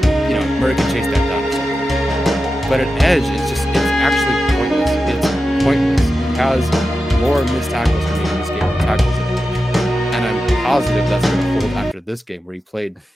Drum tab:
RD |x-x-x-x-x-x-xxx-|x-xxx-x-x-x-x-x-|x-x-x-x-x-x-----|x-xxx-x-x-x-xxx-|
SD |----o------oo---|----o------oo---|----o------oo---|----o------oo---|
T2 |----------------|----------------|--------------o-|----------------|
FT |----------------|----------------|---------------o|----------------|
BD |o-----o---------|o-------o-------|o-----o---o-----|o-------o-------|